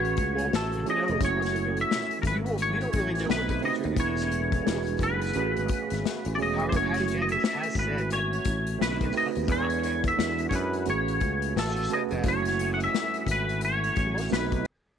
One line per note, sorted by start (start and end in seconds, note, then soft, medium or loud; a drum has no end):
0.00 0.14 A1 loud
0.00 1.19 C#3 medium
0.00 1.19 F#3 medium
0.00 0.73 A3 medium
0.00 1.19 B3 medium
0.00 0.74 C#4 medium
0.00 0.74 F#4 medium
0.00 1.19 F#4 medium
0.00 0.75 G#4 medium
0.00 0.78 B4 medium
0.00 0.55 C#5 loud
0.05 closed hi-hat soft
0.17 0.49 C#2 medium
0.17 kick medium
0.17 closed hi-hat medium
0.38 closed hi-hat medium
0.53 0.83 A1 loud
0.53 0.86 A4 medium
0.53 snare loud
0.73 closed hi-hat soft
0.86 1.16 A3 medium
0.86 1.17 C#4 medium
0.86 1.17 F#4 medium
0.86 1.17 G#4 medium
0.86 1.18 C#5 medium
0.86 closed hi-hat medium
0.90 1.20 D#5 loud
1.08 1.20 F1 medium
1.08 closed hi-hat soft
1.20 1.83 F#1 loud
1.20 3.26 E3 medium
1.20 2.40 A3 medium
1.20 3.94 A3 medium
1.20 2.41 C#4 medium
1.20 2.41 E4 medium
1.20 3.25 F#4 medium
1.20 2.41 F#4 medium
1.20 2.42 C#5 medium
1.20 kick loud
1.20 closed hi-hat medium
1.25 1.80 C#5 loud
1.42 snare soft
1.42 closed hi-hat soft
1.56 closed hi-hat medium
1.77 closed hi-hat soft
1.81 2.21 E5 loud
1.91 snare loud
2.11 closed hi-hat soft
2.22 2.86 G#1 medium
2.22 2.26 A#4 medium
2.22 kick medium
2.22 closed hi-hat medium
2.27 2.36 B4 loud
2.46 closed hi-hat medium
2.58 closed hi-hat medium
2.62 3.25 C#5 loud
2.81 closed hi-hat soft
2.93 3.25 A1 medium
2.93 kick loud
2.93 closed hi-hat medium
3.15 snare soft
3.15 closed hi-hat soft
3.26 3.60 B1 medium
3.26 3.96 C3 medium
3.26 3.57 A3 medium
3.26 3.58 C4 medium
3.26 3.96 D#4 medium
3.26 3.58 D#4 medium
3.26 3.59 F#4 medium
3.26 3.59 B4 medium
3.26 snare loud
3.31 3.61 B4 medium
3.49 kick medium
3.49 closed hi-hat soft
3.61 3.92 A3 medium
3.61 3.92 C4 medium
3.61 3.93 D#4 medium
3.61 3.93 F#4 medium
3.61 3.94 B4 medium
3.61 3.74 D#5 loud
3.61 open hi-hat soft
3.84 3.99 D#2 medium
3.84 closed hi-hat soft
3.96 4.59 E1 loud
3.96 5.33 D3 medium
3.96 4.63 G#3 medium
3.96 4.65 B3 medium
3.96 4.64 D4 medium
3.96 4.65 E4 medium
3.96 6.70 G#4 medium
3.96 4.66 B4 medium
3.96 kick loud
3.96 closed hi-hat medium
4.00 5.03 C#5 loud
4.18 snare soft
4.18 closed hi-hat soft
4.31 closed hi-hat medium
4.52 kick loud
4.52 closed hi-hat soft
4.64 4.98 E1 loud
4.64 5.26 G#3 medium
4.64 5.26 D4 medium
4.64 5.27 E4 medium
4.64 6.70 F#4 medium
4.64 5.27 F#4 medium
4.64 5.27 B4 medium
4.64 snare loud
4.87 closed hi-hat soft
4.99 5.31 F#1 loud
4.99 6.35 B4 loud
4.99 kick medium
4.99 closed hi-hat medium
5.21 closed hi-hat soft
5.33 5.54 A1 loud
5.33 6.71 C#3 medium
5.33 6.26 A3 medium
5.33 6.71 B3 medium
5.33 6.26 C#4 medium
5.33 6.26 F#4 medium
5.33 6.27 G#4 medium
5.33 6.27 B4 medium
5.33 closed hi-hat medium
5.57 5.68 G#1 medium
5.57 closed hi-hat soft
5.68 kick medium
5.68 closed hi-hat medium
5.90 6.03 G#1 medium
5.90 snare soft
5.90 closed hi-hat soft
6.05 snare loud
6.25 6.37 A1 loud
6.25 closed hi-hat soft
6.35 6.68 A3 medium
6.35 6.68 C#4 medium
6.35 6.69 F#4 medium
6.35 6.39 D5 medium
6.35 open hi-hat soft
6.39 6.61 E1 medium
6.39 6.69 G#4 medium
6.39 6.69 C#5 medium
6.39 6.69 D#5 medium
6.60 6.72 F1 medium
6.60 closed hi-hat soft
6.69 7.92 A3 medium
6.69 8.77 A3 medium
6.69 7.92 C#4 medium
6.69 8.77 F#4 medium
6.69 6.73 C5 medium
6.69 kick loud
6.69 closed hi-hat medium
6.73 7.35 F#1 loud
6.73 8.78 E3 medium
6.73 7.93 E4 medium
6.73 7.93 F#4 medium
6.73 7.94 C#5 medium
6.73 7.21 C#5 loud
6.94 snare soft
6.94 closed hi-hat soft
7.08 closed hi-hat medium
7.22 7.29 D#5 medium
7.29 7.74 E5 loud
7.29 closed hi-hat soft
7.44 snare loud
7.63 closed hi-hat soft
7.75 8.38 G#1 loud
7.75 8.10 B4 medium
7.75 kick medium
7.75 closed hi-hat medium
7.98 closed hi-hat medium
8.10 8.82 C#5 loud
8.10 closed hi-hat medium
8.33 closed hi-hat soft
8.45 8.77 A1 medium
8.45 kick loud
8.45 closed hi-hat medium
8.67 closed hi-hat medium
8.78 9.11 B1 loud
8.78 9.48 C3 medium
8.78 9.09 A3 medium
8.78 9.48 A3 medium
8.78 9.10 C4 medium
8.78 9.48 D#4 medium
8.78 9.10 D#4 medium
8.78 9.11 F#4 medium
8.78 9.11 B4 medium
8.78 9.16 B4 medium
8.78 snare loud
9.01 kick medium
9.01 closed hi-hat soft
9.12 9.44 A3 medium
9.12 9.44 C4 medium
9.12 9.44 D#4 medium
9.12 9.45 F#4 medium
9.12 9.45 B4 medium
9.12 open hi-hat soft
9.17 9.26 D#5 medium
9.35 9.49 D#2 medium
9.35 closed hi-hat soft
9.47 10.10 E2 loud
9.47 10.85 D3 medium
9.47 10.15 G#3 medium
9.47 10.85 G#3 medium
9.47 10.17 B3 medium
9.47 10.16 D4 medium
9.47 10.16 E4 medium
9.47 10.18 B4 medium
9.47 kick loud
9.47 closed hi-hat medium
9.52 10.07 C#5 medium
9.70 closed hi-hat soft
9.83 closed hi-hat medium
10.04 10.49 E5 loud
10.04 kick loud
10.04 closed hi-hat soft
10.16 10.49 E2 loud
10.16 10.78 G#3 medium
10.16 10.78 D4 medium
10.16 10.78 E4 medium
10.16 14.27 F#4 medium
10.16 10.79 F#4 medium
10.16 10.79 B4 medium
10.16 snare loud
10.38 closed hi-hat medium
10.49 10.89 F#2 loud
10.49 10.53 C#5 medium
10.49 kick medium
10.49 closed hi-hat medium
10.55 10.86 B4 medium
10.73 closed hi-hat soft
10.85 11.18 A1 loud
10.85 12.23 C#3 medium
10.85 11.77 A3 medium
10.85 12.23 A3 medium
10.85 12.23 B3 medium
10.85 11.77 C#4 medium
10.85 11.78 F#4 medium
10.85 11.78 G#4 medium
10.85 11.79 B4 medium
10.85 closed hi-hat medium
10.90 11.53 C#5 loud
11.08 closed hi-hat soft
11.20 11.52 C#2 medium
11.20 kick medium
11.20 closed hi-hat medium
11.42 closed hi-hat medium
11.56 11.87 A1 loud
11.56 11.92 A4 medium
11.56 snare loud
11.76 closed hi-hat soft
11.89 12.20 A3 medium
11.89 12.20 C#4 medium
11.89 12.21 F#4 medium
11.89 12.21 G#4 medium
11.89 12.21 B4 medium
11.89 closed hi-hat medium
11.93 12.02 D#5 medium
12.11 12.23 F1 medium
12.11 closed hi-hat soft
12.23 12.86 F#1 loud
12.23 14.29 E3 medium
12.23 13.44 A3 medium
12.23 14.29 A3 medium
12.23 13.44 C#4 medium
12.23 13.45 E4 medium
12.23 13.45 F#4 medium
12.23 12.33 C5 medium
12.23 kick loud
12.23 closed hi-hat medium
12.28 12.73 C#5 medium
12.33 13.49 C#5 medium
12.45 snare soft
12.45 closed hi-hat soft
12.59 closed hi-hat medium
12.74 12.81 F#5 medium
12.80 13.31 E5 medium
12.80 closed hi-hat soft
12.94 snare loud
13.14 closed hi-hat soft
13.27 13.89 G#1 medium
13.27 kick medium
13.27 closed hi-hat medium
13.31 13.64 B4 medium
13.49 closed hi-hat soft
13.61 14.33 C#5 loud
13.61 closed hi-hat medium
13.84 closed hi-hat soft
13.96 14.28 A1 medium
13.96 kick medium
13.96 closed hi-hat medium
14.18 snare soft
14.18 closed hi-hat medium
14.29 14.63 B1 loud
14.29 14.66 C3 medium
14.29 14.61 A3 medium
14.29 14.66 A3 medium
14.29 14.61 C4 medium
14.29 14.66 D#4 medium
14.29 14.62 D#4 medium
14.29 14.62 F#4 medium
14.29 14.62 B4 medium
14.29 14.66 B4 medium
14.29 snare loud
14.52 kick medium
14.52 closed hi-hat soft